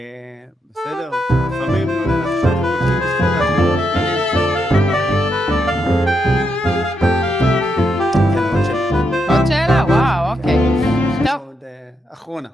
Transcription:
0.76 bandoneon A4
0.92 bandoneon G4
1.12 bandoneon B4
1.29 grand piano C2 C3 E3 G3 E4, double bass C2, cello E4
1.51 bandoneon C5
1.67 grand piano G1 G2 C3 E3 G3 E4, double bass G1, bandoneon D5
1.87 bandoneon C5
2.04 grand piano C2 C3 E3 G3 E4, double bass C2, bandoneon B4
2.25 bandoneon D5
2.43 grand piano F2 C3 F3 G#3 F4, double bass F2, cello F4, bandoneon C5
2.63 bandoneon B4
2.80 grand piano C2 C3 F3 G#3 F4, double bass C2, cello G#4
3.00 bandoneon C5
3.19 grand piano F2 C3 F3 G#3 F4, double bass F2, bandoneon B4
3.40 grand piano D2, double bass D#2, bandoneon D5
3.46 grand piano D#2
3.53 grand piano E2
3.57 double bass F2, grand piano F2 D3 F3 A3 F4, cello A4
3.78 bandoneon E5
3.94 double bass F2, grand piano F2 D3 F3 A3 F4, bandoneon F5
4.15 bandoneon E5
4.33 double bass F2, grand piano F2 D3 F3 A3 F4, bandoneon D5
4.55 bandoneon F5
4.70 grand piano G1 G2 D3 G3 C4 G4, double bass G1, cello G4, bandoneon E5
4.87 bandoneon E5
4.93 bandoneon D5
5.08 grand piano G1 G2 D3 G3 B3 G4, double bass G1, cello A4
5.31 bandoneon B4
5.48 grand piano D2 D3 G3 B3 G4, double bass D2, bandoneon D5
5.67 double bass D#2, bandoneon F5
5.72 grand piano D2
5.77 grand piano D#2
5.82 grand piano E2 F3 G#3
5.86 grand piano F2 C4 G#4, double bass F2, cello G#4
6.06 bandoneon G5
6.24 grand piano C2 C3 F3 G#3 C4 G#4, double bass C2
6.64 double bass F2, grand piano F2 F3 G#3 C4 G#4, bandoneon F5
6.84 bandoneon F5
7.01 double bass F2, grand piano F2 F3 A3 C4 A4, cello G4, bandoneon G5
7.22 bandoneon F5
7.40 double bass C2, grand piano C2 C3 F3 A3 C4 A4, bandoneon E5
7.60 bandoneon A4
7.77 double bass F2, grand piano F2 F3 A3 C4 A4, cello F4
7.99 bandoneon G4
8.14 grand piano G1 G2 E3 G3 C4 G4, double bass G1, cello E4
8.35 bandoneon B4
8.53 double bass G1, grand piano G1 G2 D3 G3 B3 G4, cello F4, bandoneon C5
8.73 bandoneon D5
8.90 double bass D2, grand piano D2 D3 G3 B3 G4, bandoneon B4
9.12 bandoneon C5
9.28 double bass C2, grand piano C3 E3 G3, cello E4, bandoneon G4 C5 E5
9.67 double bass C2, grand piano C3 E3 G3, cello E4, bandoneon G4 C5 E5
9.86 double bass C2, grand piano C3 E3 G3, cello E4, bandoneon G4 C5 E5
10.44 double bass D2, grand piano D2 D3 F3 A3, string section A3 D4 F4, cello B3
10.48 grand piano F4
10.81 double bass A1, grand piano A1 A2 D3 F3 A3, string section A3 D4 F4, cello C4
10.86 grand piano F4
11.20 double bass D2, grand piano D2 D3 F3 A3 F4, string section A3 D4 F4, cello D4

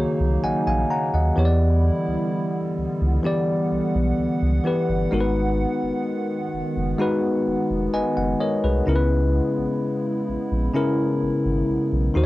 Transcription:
Already playing: analog synth pad C#3 F#3 A#3 D#4, tine electric piano D#3 A#3 F#4 G#4 C#5
0.20 analog synth bass C2
0.44 analog synth bass A#1, tine electric piano D#5 F#5 G#5
0.67 analog synth bass A#1, tine electric piano F5 G#5
0.90 tine electric piano F#5 A#5
1.14 analog synth bass D#2, tine electric piano D#5 F#5
1.36 analog synth bass E2, analog synth pad D3 G3 B3 E4, tine electric piano E3 B3 G4 C#5
1.45 tine electric piano D5
2.08 analog synth bass C#2
2.78 analog synth bass C#2
3.01 analog synth bass C#2
3.23 tine electric piano E3 B3 G4 D5, analog synth pad F#5
3.72 analog synth bass B1
3.95 analog synth bass B1
4.19 analog synth bass C#2
4.42 analog synth bass C#2
4.64 tine electric piano E3 B3 G4 B4
4.89 analog synth bass G1
5.11 analog synth bass G#1, analog synth pad D#3 G#3, tine electric piano G#3 D#4 F#4 A#4
5.21 tine electric piano B4
5.83 analog synth bass F#1
6.53 analog synth bass F#1
6.77 analog synth bass F#1
6.98 tine electric piano G#3 D#4 F#4 B4
7.47 analog synth bass F1
7.71 analog synth bass F1
7.94 analog synth bass F#1, tine electric piano B4 D#5 G#5
8.17 analog synth bass F#1, tine electric piano F#5
8.40 tine electric piano A#4 C#5 D#5
8.64 analog synth bass C2, tine electric piano G#4 B4
8.86 analog synth bass C#2, tine electric piano C#3 C#4 E4 A#4, analog synth pad C#3 E4
8.96 tine electric piano B4
9.58 analog synth bass A#1
10.28 analog synth bass A#1
10.52 analog synth bass A#1
10.73 tine electric piano C#3 C#4 E4 A#4
11.22 analog synth bass G#1
11.45 analog synth bass G#1
11.69 analog synth bass B1
11.92 analog synth bass B1
12.14 analog synth bass D#2, analog synth pad C#3 F#3 A#3 D#4, tine electric piano D#3 D#4 F#4 C5

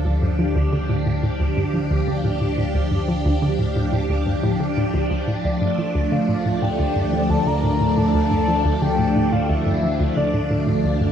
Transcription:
Already playing: synth drone D2, string machine F3 D4, synth texture D5
0.05 synth arpeggio sound D2, string machine G4
0.22 synth arpeggio sound G2
0.39 synth arpeggio sound F3
0.56 synth arpeggio sound D2
0.72 synth arpeggio sound D3
0.89 synth arpeggio sound A2
1.06 synth arpeggio sound A2
1.23 synth arpeggio sound A2
1.40 synth arpeggio sound D2
1.57 synth arpeggio sound G2
1.74 synth arpeggio sound F3
1.91 synth arpeggio sound D2
2.07 synth arpeggio sound D3
2.24 synth arpeggio sound A2
2.41 synth arpeggio sound A2
2.58 synth arpeggio sound A2
2.75 synth arpeggio sound D2
2.91 synth arpeggio sound G2
3.08 synth arpeggio sound F3
3.25 synth arpeggio sound D2
3.42 synth arpeggio sound D3
3.59 synth arpeggio sound A2
3.76 synth arpeggio sound A2
3.93 synth arpeggio sound A2
4.10 synth arpeggio sound D2
4.27 synth arpeggio sound G2
4.43 synth arpeggio sound A2
4.60 synth arpeggio sound D3
4.77 synth arpeggio sound A2
4.94 synth arpeggio sound D2
5.11 synth arpeggio sound D2
5.28 synth arpeggio sound A2
5.44 synth drone D2, synth arpeggio sound D2, string machine A3, soft synth lead D5
5.61 synth arpeggio sound G2
5.78 synth arpeggio sound F3
5.95 synth arpeggio sound D2
6.12 synth arpeggio sound D3, soft synth lead F5
6.29 synth arpeggio sound A2
6.46 synth arpeggio sound A2
6.62 synth arpeggio sound A2, soft synth lead G5
6.79 synth arpeggio sound D2
6.96 synth arpeggio sound G2
7.13 synth arpeggio sound F3
7.30 synth arpeggio sound D2, soft synth lead A5
7.46 synth arpeggio sound D3, soft synth lead A#5
7.64 synth arpeggio sound A2
7.80 synth arpeggio sound A2
7.97 synth arpeggio sound A2, soft synth lead A5
8.14 synth arpeggio sound D2
8.31 synth arpeggio sound G2
8.48 synth arpeggio sound F3
8.65 synth arpeggio sound D2
8.82 synth arpeggio sound D3, soft synth lead G5
8.99 synth arpeggio sound A2
9.16 synth arpeggio sound A2
9.32 synth arpeggio sound A2, soft synth lead F5
9.49 synth arpeggio sound D2, soft synth lead E5
9.66 synth arpeggio sound G2
9.83 synth arpeggio sound F3
10.00 synth arpeggio sound D2
10.17 synth arpeggio sound D3, soft synth lead D5
10.34 synth arpeggio sound A2
10.51 synth arpeggio sound A2
10.67 synth arpeggio sound A2
10.83 synth arpeggio sound D2, string machine E3
11.01 synth arpeggio sound G2

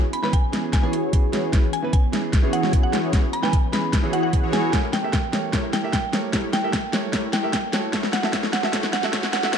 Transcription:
Already playing: ambient pad E3 B3 C#4 G#4 C#5
0.13 synth pluck B5, closed hi-hat
0.22 grand piano E3 B3 C#4 B4, synth pluck B5, snare
0.33 synth pluck G#5, kick, closed hi-hat
0.52 grand piano E3 B3 C#4 G#4, snare, closed hi-hat
0.73 synth pluck G#5, kick, snare, closed hi-hat
0.82 grand piano E3 B3 C#4 G#4, analog polysynth E3 E4 F#4 G#4 C#5, synth pluck G#5
0.93 closed hi-hat
1.12 grand piano E3 B3 C#4 G#4, kick, closed hi-hat
1.32 grand piano E3 B3 C#4 G#4, snare, closed hi-hat
1.52 grand piano E3 B3 C#4 G#4, analog polysynth E3 E4 F#4 G#4 C#5, ambient pad B4, kick, snare, closed hi-hat
1.73 synth pluck G#5, closed hi-hat
1.82 grand piano E3 B3 C#4 B4
1.93 synth pluck G#5, kick, closed hi-hat
2.12 grand piano E3 B3 C#4 G#4, snare, closed hi-hat
2.33 kick, snare, closed hi-hat
2.42 grand piano E3 B3 C#4 G#4, analog polysynth E3 E4 F#4 G#4 C#5
2.53 synth pluck F#5, closed hi-hat
2.63 snare
2.72 grand piano E3 B3 C#4 G#4, kick, closed hi-hat
2.83 synth pluck F#5
2.92 grand piano E3 B3 C#4 G#4, snare, closed hi-hat
3.12 grand piano E3 B3 C#4 G#4, analog polysynth E3 E4 F#4 G#4 C#5, kick, snare, closed hi-hat
3.33 synth pluck B5, closed hi-hat
3.42 grand piano E3 B3 C#4 B4, synth pluck G#5, snare
3.53 kick, closed hi-hat
3.72 grand piano E3 B3 C#4 G#4, synth pluck B5, snare, closed hi-hat
3.93 kick, snare, closed hi-hat
4.02 grand piano E3 B3 C#4 G#4, analog polysynth E3 E4 F#4 G#4 C#5
4.13 synth pluck F#5, closed hi-hat
4.23 synth pluck F#5
4.32 grand piano E3 B3 C#4 G#4, analog polysynth E3 E4 F#4 G#4 B4, kick, closed hi-hat
4.43 analog polysynth E3 E4 F#4 G#4 C#5
4.52 grand piano E3 B3 C#4 G#4, synth pluck G#5, snare, closed hi-hat
4.72 ambient pad G3 A#3 E4 A4 C#5, grand piano A3 G4 A#4 C#5, analog polysynth A3 E4 G4 A#4 C#5, kick, snare, closed hi-hat, riser
4.93 synth pluck G5, snare, closed hi-hat
5.02 grand piano A3 G4 A#4 E5
5.13 synth pluck G5, kick, snare, closed hi-hat
5.32 grand piano A3 G4 A#4 C#5, snare, closed hi-hat
5.52 grand piano A3 G4 A#4 C#5, analog polysynth A3 E4 G4 A#4 C#5, kick, snare, closed hi-hat
5.73 synth pluck G5, snare, closed hi-hat
5.83 grand piano A3 G4 A#4 E5
5.93 synth pluck G5, kick, snare, closed hi-hat
6.12 grand piano A3 G4 A#4 C#5, snare, closed hi-hat
6.32 grand piano A3 G4 A#4 C#5, analog polysynth A3 E4 G4 A#4 C#5, kick, snare, closed hi-hat
6.53 synth pluck G5, snare, closed hi-hat
6.62 grand piano A3 G4 A#4 E5
6.73 synth pluck G5, kick, snare, closed hi-hat
6.92 grand piano A3 G4 A#4 C#5, snare, closed hi-hat
7.12 grand piano A3 G4 A#4 C#5, analog polysynth A3 E4 G4 A#4 C#5, kick, snare, closed hi-hat
7.33 synth pluck G5, snare, closed hi-hat
7.42 grand piano A3 G4 A#4 E5
7.53 synth pluck G5, kick, snare, closed hi-hat
7.72 ambient pad F#3 D4, grand piano A3 F#4 A4 C#5, snare, closed hi-hat
7.92 grand piano A3 F#4 A4 C#5, analog polysynth A3 E4 F#4 A4 C#5, kick, snare, closed hi-hat
8.03 snare
8.13 synth pluck F#5, snare, closed hi-hat
8.22 grand piano A3 F#4 A4 E5, snare
8.32 grand piano A3 A4 C#5, analog polysynth A3 E4 F#4 A4 C#5, kick, snare, closed hi-hat
8.43 snare
8.53 synth pluck F#5, snare, closed hi-hat
8.62 grand piano A3 F#4 A4 E5, snare
8.72 grand piano A3 F#4 A4 C#5, analog polysynth A3 E4 F#4 A4 C#5, kick, snare, closed hi-hat
8.83 snare
8.93 synth pluck F#5, snare, closed hi-hat
9.02 grand piano A3 F#4 A4 E5, snare
9.12 grand piano A3 F#4 A4 C#5, analog polysynth A3 E4 F#4 A4 C#5, kick, snare, closed hi-hat
9.23 snare
9.33 synth pluck F#5, snare, closed hi-hat
9.42 grand piano A3 F#4 A4 E5, snare
9.52 grand piano A3 F#4 A4 C#5, analog polysynth A3 E4 F#4 A4 C#5, synth pluck F#5, kick, snare, closed hi-hat

